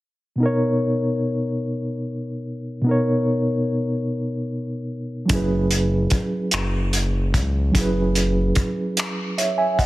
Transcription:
0.36 reed electric piano B2 B3
0.40 reed electric piano D#4 A#4
0.46 reed electric piano C#5
2.82 reed electric piano B2 B3
2.87 reed electric piano D#4 A#4
2.91 reed electric piano C#5
5.26 reed electric piano F#3 C#4, closed hi-hat
5.30 analog synth bass F#1, reed electric piano E4 G#4, kick
5.35 reed electric piano B4
5.71 closed hi-hat
6.10 analog synth bass F#1, kick, closed hi-hat
6.51 analog synth bass F#1, finger snap, closed hi-hat
6.93 closed hi-hat
7.34 analog synth bass C#2, kick, closed hi-hat
7.71 analog synth bass F#1, reed electric piano F#3 C#4, kick, closed hi-hat
7.76 reed electric piano E4 G#4
7.81 reed electric piano B4
8.15 closed hi-hat
8.55 analog synth bass F#1, kick, closed hi-hat
8.97 finger snap, closed hi-hat
9.38 reed electric piano C#5 E5, closed hi-hat
9.58 reed electric piano E5 G#5
9.79 reed electric piano D#5 F#5, kick, closed hi-hat

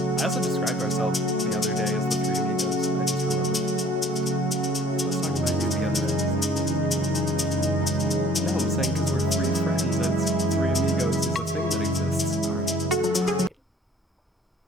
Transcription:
Already playing: analog synth pad C#3 F#3 A3 F#4
0.18 cabasa
0.32 cabasa
0.43 cabasa
0.67 cabasa
0.79 cabasa
0.91 cabasa
1.15 cabasa
1.28 cabasa
1.39 cabasa
1.52 cabasa
1.63 cabasa
1.76 cabasa
1.86 cabasa
2.11 cabasa
2.24 cabasa
2.35 cabasa
2.59 cabasa
2.72 cabasa
2.83 cabasa
3.07 cabasa
3.19 cabasa
3.31 cabasa
3.44 cabasa
3.55 cabasa
3.68 cabasa
3.78 cabasa
4.02 cabasa
4.16 cabasa
4.26 cabasa
4.52 cabasa
4.64 cabasa
4.75 cabasa
4.99 cabasa
5.12 cabasa
5.23 analog synth pad F#2 E3 G#3 D#4, cabasa
5.36 cabasa
5.47 cabasa
5.60 cabasa
5.71 cabasa
5.95 cabasa
6.08 cabasa
6.19 cabasa
6.42 cabasa
6.56 cabasa
6.67 cabasa
6.91 cabasa
7.04 cabasa
7.15 cabasa
7.27 cabasa
7.39 cabasa
7.51 cabasa
7.63 cabasa
7.87 cabasa
8.00 cabasa
8.11 cabasa
8.35 cabasa
8.48 cabasa
8.59 cabasa
8.83 cabasa
8.96 cabasa
9.07 analog synth pad E4, cabasa
9.19 cabasa
9.31 cabasa
9.44 cabasa
9.55 cabasa
9.79 cabasa
9.92 cabasa
10.03 cabasa
10.27 cabasa
10.39 cabasa
10.51 cabasa
10.75 cabasa
10.88 cabasa
11.00 cabasa
11.12 cabasa
11.23 cabasa
11.36 cabasa, high woodblock
11.47 cabasa
11.71 cabasa
11.84 cabasa
11.95 cabasa
12.19 cabasa
12.32 cabasa
12.43 cabasa
12.68 cabasa
12.80 cabasa
12.91 analog synth pad C#3 F#3 A3 F#4, synth pluck F#4, soft synth lead A4, cabasa
13.04 synth pluck F#3, cabasa
13.15 synth pluck F#3, cabasa
13.27 synth pluck G#4, cabasa
13.39 synth pluck F#3, cabasa

